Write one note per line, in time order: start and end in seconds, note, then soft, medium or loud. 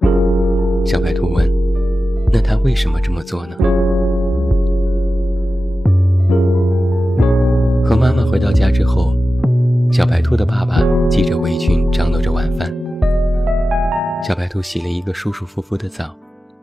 0.01 1.34 F#1 loud
0.01 3.56 F#3 medium
0.01 3.57 C#4 medium
0.01 3.58 F4 medium
0.01 3.58 G#4 medium
0.06 3.59 A#4 medium
1.38 2.24 F#1 loud
2.27 3.13 F#1 loud
3.59 4.32 F#1 medium
3.59 6.25 F#3 medium
3.59 6.26 C#4 medium
3.59 6.26 F4 medium
3.59 6.27 G#4 medium
3.64 6.28 C#5 medium
4.31 4.50 C#2 medium
4.51 5.81 F#1 loud
5.86 7.16 F#2 loud
6.29 7.19 F#3 medium
6.29 7.20 C#4 soft
6.29 7.20 F4 medium
6.29 7.20 G#4 soft
6.29 7.21 A#4 medium
7.17 7.90 B1 medium
7.17 10.73 B2 medium
7.17 10.73 B3 medium
7.17 10.74 D#4 medium
7.17 10.75 G#4 medium
7.22 10.75 C#5 medium
7.89 8.51 D#2 medium
8.54 9.40 B1 loud
9.44 10.14 B2 loud
10.13 10.47 D#2 loud
10.45 10.76 B2 medium
10.76 11.21 E1 loud
10.76 14.31 E3 medium
10.76 14.31 B3 medium
10.76 14.31 F#4 medium
10.76 14.31 G#4 medium
10.81 14.31 C#5 medium
11.68 12.54 E1 loud
13.02 13.88 E1 loud
13.02 13.44 D#5 medium
13.47 13.69 E5 medium
13.71 13.90 G#5 medium
13.92 14.31 A#5 medium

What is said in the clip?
小白兔问：“那他为什么这么做呢？”和妈妈回到家之后，小白兔的爸爸系着围裙张罗着晚饭。小白兔洗了一个舒舒服服的澡，